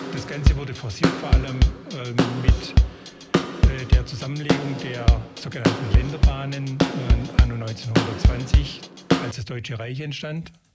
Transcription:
0.17 closed hi-hat
0.32 closed hi-hat
0.47 kick, closed hi-hat
0.75 closed hi-hat
0.90 closed hi-hat
1.04 snare, clap, closed hi-hat
1.33 kick, closed hi-hat
1.48 closed hi-hat
1.62 kick, closed hi-hat
1.91 closed hi-hat
2.05 closed hi-hat
2.19 snare, clap, closed hi-hat
2.48 kick, open hi-hat
2.63 closed hi-hat
2.77 kick, closed hi-hat
3.06 closed hi-hat
3.21 closed hi-hat
3.35 snare, clap, closed hi-hat
3.63 kick, closed hi-hat
3.78 closed hi-hat
3.93 kick, closed hi-hat
4.22 closed hi-hat
4.36 closed hi-hat
4.50 snare, clap, closed hi-hat
4.79 closed hi-hat
4.94 closed hi-hat
5.08 kick, closed hi-hat
5.37 closed hi-hat
5.51 closed hi-hat
5.66 snare, clap, closed hi-hat
5.94 kick, open hi-hat
6.09 closed hi-hat
6.23 kick, closed hi-hat
6.52 closed hi-hat
6.67 closed hi-hat
6.81 snare, clap, closed hi-hat
7.10 kick, closed hi-hat
7.25 closed hi-hat
7.39 kick, closed hi-hat
7.67 closed hi-hat
7.82 closed hi-hat
7.96 snare, clap, closed hi-hat
8.25 kick, closed hi-hat
8.40 closed hi-hat
8.54 kick, closed hi-hat
8.83 closed hi-hat
8.97 closed hi-hat
9.11 snare, clap, closed hi-hat

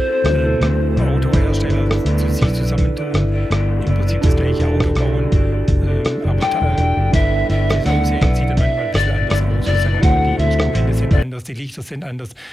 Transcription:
Already playing: E4 F#4 A4 C5
0.07 C4 E4 A4
0.24 D2 E4 F#4 A4 B4, cross-stick, closed hi-hat
0.34 C5
0.43 C4 E4 A4
0.60 D2 D3 F#3 C4 E4 A4, cross-stick, closed hi-hat
0.96 C2 F#3 C4 E4 A4, closed hi-hat
1.17 C4 E4 A4
1.32 G1 G3 B3 D4 E4 A4 B4 D5, kick, closed hi-hat
1.36 B4
1.68 G1 B3 E4 B4 D5, closed hi-hat
1.91 cross-stick
2.05 D2 G3 B3 E4 B4 D5, closed hi-hat
2.41 B1 B3 E4 B4 D5, kick, cross-stick, closed hi-hat
2.61 E4 B4 D5
2.78 kick, closed hi-hat
2.98 E4 B4 D5
3.14 G1, cross-stick, closed hi-hat
3.34 E4 B4 D5
3.50 G1 G3 B3 E4 B4 D5, cross-stick, closed hi-hat
3.87 F#1 B3 E4 B4 D5, closed hi-hat
4.07 E4 B4 D5
4.21 E1 E3 G3 D4 E4 F#4 G4, kick, closed hi-hat
4.25 A4 D5
4.59 E1 D4 F#4 A4 D5, closed hi-hat
4.80 kick, cross-stick
4.95 B1 E3 G3 D4 F#4 A4 D5, cross-stick, closed hi-hat
5.31 G1 D4 F#4 A4 D5, kick, closed hi-hat
5.52 D4 F#4 A4 D5
5.68 F#1, kick, closed hi-hat
5.87 D4 F#4 A4 D5
6.05 muted fingered electric bass stroke, cross-stick, closed hi-hat
6.24 F#1 D4 F#4 A4 D5
6.41 E3 G3 D4 A4 D5 G5, cross-stick, closed hi-hat
6.61 E1
6.76 E1 D4 F#4 A4 D5, closed hi-hat
6.97 F#1 D4 F#4 A4 D5
7.11 G1 G3 B3 D4 E4 A4 B4 E5, kick, closed hi-hat
7.15 B4 D5
7.48 G1 B3 E4 B4 D5 E5, closed hi-hat
7.71 cross-stick
7.84 D2 G3 B3 E4 B4 D5 F#5, closed hi-hat
8.21 B1 B3 E4 B4 D5, kick, cross-stick, closed hi-hat
8.40 E4 B4 D5
8.57 E5, kick, closed hi-hat
8.77 E4 B4 D5
8.94 G1 D5, cross-stick, closed hi-hat
9.14 E4 B4 D5
9.29 G1 G3 B3 E4 B4 D5, cross-stick, closed hi-hat
9.66 F#1 B3 E4 B4 D5, closed hi-hat
9.85 E4 B4 D5
10.00 D2 D3 F#3 C4 E4 F#4 A4 F#5, kick, closed hi-hat
10.05 C5
10.37 D2 F#3 C4 E4 A4 E5, closed hi-hat
10.60 cross-stick
10.73 A1 D3 F#3 C4 E4 A4, closed hi-hat
11.09 F#1 F#3 C4 E4 A4 D5, kick, closed hi-hat

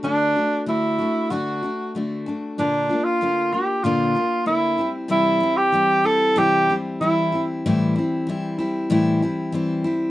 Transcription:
0.03 D3 A3 D4 F#4
0.36 A3 D4 F#4
0.66 D3 A3 D4 E4 F#4
0.99 A3 D4 F#4
1.30 D3 A3 D4 F#4
1.63 A3 D4 F#4
1.95 D3 A3 D4 F#4
2.26 A3 D4 F#4
2.58 A#2 D3 A#3 D4 F4
2.89 A#3 D4 F4
3.04 F4
3.21 D3 A#3 D4 F4
3.52 A#3 D4 F4 G4
3.83 A#2 D3 A#3 D4 F4
4.15 A#3 D4 F4
4.46 D3 A#3 D4 E4
4.78 G3 C4 E4
5.08 C3 E3 G3 C4 E4
5.40 G3 C4 E4
5.57 G4
5.72 E3 G3 C4 E4
6.04 G3 C4 E4 A4
6.36 C3 E3 G3 C4 E4 G4
6.70 G3 C4 E4
7.01 E3 G3 C4 E4
7.32 G3 C4 E4
7.66 A2 E3 G3 C4 E4
7.96 G3 C4 E4
8.27 E3 G3 C4 E4
8.59 G3 C4 E4
8.90 A2 E3 G3 C4 E4
9.22 G3 C4 E4
9.52 E3 G3 C4 E4
9.84 G3 C4 E4

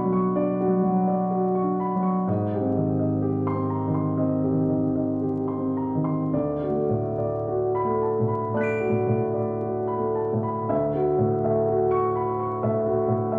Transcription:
Already playing: B2 F#3 D4 F#4 D5 B5 C#6
0.05 F#3
0.13 C#6
0.35 D4 D5
0.60 F#4
0.67 F#3
0.83 F#3
1.07 D5
1.31 F#4
1.55 C#6
1.63 D4
1.80 B5
1.95 F#3
2.02 C#6
2.27 G#2 D#5
2.54 G4
2.61 C4
2.77 D#3
2.99 D#5
3.22 G4
3.47 C6
3.54 C4
3.70 A#5
3.87 D#3
3.94 C6
4.17 C4 D#5
4.44 G4
4.52 D#3
4.69 D#3
4.96 D#5
5.22 G4
5.48 C6
5.58 C4
5.77 A#5
5.95 D#3
6.04 C6
6.33 D2 D5
6.62 F#4
6.70 A3
6.89 A2
7.18 D5
7.47 F#4
7.75 B5
7.84 A3
8.02 A5
8.20 A2
8.28 B5
8.54 A3 D5 A5 F#6
8.61 B6 D7
8.80 F#4
8.90 A2
9.07 A2
9.33 D5
9.61 F#4
9.87 B5
9.98 A3
10.15 A5
10.33 A2
10.43 B5
10.69 D2 E5
10.94 F#4
11.18 A2
11.44 A3 E5
11.67 F#4
11.91 C#6
12.16 B5
12.39 C#6
12.63 A2 E5
12.86 F#4
13.08 A2
13.32 A3 E5

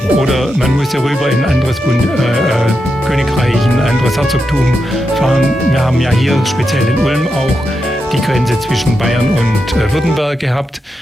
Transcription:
Already playing: D5
0.09 D2 F#3 A3 D4 F#4 A4 D5, low bongo, high conga, long guiro, maracas
0.26 D2 F#3 A3 D4 F#4 A4 D5, low bongo, high conga, long guiro, maracas
0.61 D2 F#3 A3 D4 F#4 A4 B4 D5, low bongo, high conga, long guiro, maracas
0.80 A4
0.96 D3 A3 D4 E4, high bongo, high conga, long guiro, maracas
1.14 A4 C#5, high bongo, high conga, maracas
1.31 D3 A3 D4 E4, high bongo, high conga, short guiro, maracas
1.47 E2 D5, high bongo, high conga, short guiro, maracas
1.65 D5, muted nylon-string guitar stroke, high bongo, high conga, long guiro, maracas
1.82 A3 D4 E4 D5, high conga
1.99 F#2 D3 A3 D4 E4, high bongo, low bongo, high conga, short guiro, maracas
2.16 A3 D4 E4 C#5, high bongo, high conga, short guiro, maracas
2.33 C#3 F#3 A3 C#4 F#4 C#5, high bongo, high conga, long guiro, maracas
2.50 A4, high bongo, high conga, maracas
2.68 F#3 A3 C#4 F#4 A4, high bongo, high conga, short guiro, maracas
2.85 C#2, high bongo, high conga, short guiro, maracas
3.02 C#5, muted nylon-string guitar stroke, high bongo, long guiro, maracas
3.20 F#3 A3 C#4 F#4 A4, high bongo, high conga
3.36 G#1 A3 C#4 F#4 A4, high bongo, low bongo, high conga, short guiro, maracas
3.53 F#3 A3 C#4 D4 F#4 G#4, high conga, short guiro, maracas
3.71 D3 G#3 B3 E4 G#4, high bongo, high conga, long guiro, maracas
3.88 G#4 B4, high bongo, high conga, maracas
4.05 G#3 B3 E4 G#4, high bongo, high conga, short guiro, maracas
4.22 B1 C#5 D5, high bongo, high conga, short guiro, maracas
4.39 B4, muted nylon-string guitar stroke, high bongo, high conga, long guiro, maracas
4.56 G#3 B3 E4 G#4 B4, high conga, maracas
4.73 A1 G#3 B3 E4 G#4, high bongo, low bongo, high conga, short guiro, maracas
4.91 G#3 B3 E4 G#4 C#5, high conga, short guiro, maracas
5.08 E3 A3 C#4 E4 A4, high bongo, long guiro, maracas
5.26 C#5, high bongo, high conga
5.42 E3 A3 C#4 E4, high bongo, high conga, short guiro, maracas
5.59 E2, high bongo, high conga, short guiro, maracas
5.76 C#5, muted nylon-string guitar stroke, high bongo, high conga, long guiro, maracas
5.93 A3 C#4 E4 A4, high bongo, high conga
6.10 G2 E3 A3 C#4 E4 B4, high bongo, low bongo, high conga, short guiro, maracas
6.27 A3 B3 C#4 E4 A4, high conga, short guiro, maracas
6.44 B2 D3 G3 B3 G4, high bongo, long guiro, maracas
6.62 D4 C#5, high bongo, high conga
6.79 D3 G3 B3 G4, high bongo, high conga, short guiro, maracas
6.97 D2 B4 D5, high bongo, short guiro, maracas
7.14 D5, muted nylon-string guitar stroke, high bongo, long guiro, maracas
7.31 D3 G3 B3 G4, high conga, maracas
7.48 D2 D3 G3 B3 G4, high bongo, low bongo, high conga, short guiro, maracas
7.65 D3 G3 B3 G4 A4, high bongo, high conga, short guiro, maracas
7.82 D3 A3 D4 F#4 C#5, high bongo, high conga, long guiro, maracas
8.00 A4, high bongo, high conga, maracas
8.17 D3 A3 D4 F#4 A4, high bongo, high conga, short guiro, maracas
8.34 A1, high bongo, high conga, short guiro, maracas
8.51 A4, muted nylon-string guitar stroke, high bongo, high conga, long guiro, maracas
8.68 A3 D4 F#4, high bongo, high conga, maracas
8.85 G1 D3 A3 D4 F#4, high bongo, low bongo, high conga, short guiro, maracas
9.03 A3 B3 D4 F#4 D5, high conga, short guiro, maracas
9.20 B2 D3 G3 B3 G4, high bongo, high conga, long guiro, maracas
9.37 D4 B4, high bongo, high conga, maracas
9.54 D3 G3 B3 G4, high bongo, high conga, short guiro, maracas
9.71 D2 G4 B4, high bongo, high conga, short guiro, maracas
9.89 G4, muted nylon-string guitar stroke, high bongo, high conga, long guiro, maracas
10.06 D3 G3 B3 G4 A4, high conga

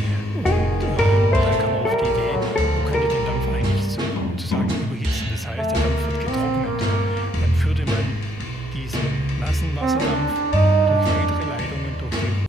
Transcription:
Already playing: G#1
0.43 F1 D#3 G#4, kick, hi-hat pedal, ride
0.82 ride
0.96 G1 G3 A#4, kick, ride
1.32 A3 C5, kick, crash
1.51 A1, hi-hat pedal
1.85 G3 A#4
2.04 A#1, kick, ride
2.31 F#3 A4
2.39 muted upright bass stroke, snare
2.54 D2 F3 A4, kick, hi-hat pedal, ride
2.91 G3 A#4, ride
3.10 C2, kick, ride
3.61 G2, snare, hi-hat pedal
3.98 muted upright bass stroke, snare
4.15 F2, floor tom
4.51 floor tom
4.68 A2, snare, hi-hat pedal
5.04 kick, crash
5.21 F2, kick
5.57 A3
5.74 D2 A#3, kick, snare, hi-hat pedal, ride
6.10 ride
6.27 A#1 C4, kick, ride
6.64 A#3
6.80 G1, kick, snare, hi-hat pedal, ride
7.17 ride
7.34 E1, kick, ride
7.86 G#1, kick, snare, hi-hat pedal, ride
8.22 ride
8.40 B1, kick, ride
8.93 C#2, kick, snare, hi-hat pedal, ride
9.29 ride
9.46 D#2, kick, ride
9.81 C4
9.99 D2 D4, kick, snare, hi-hat pedal, ride
10.34 muted upright bass stroke, ride
10.52 G2 D#4, kick, ride
10.88 D4
11.05 F2, kick, snare, hi-hat pedal, ride
11.41 muted upright bass stroke, ride
11.59 D#2, kick, ride
12.11 G2, kick, snare, hi-hat pedal, ride

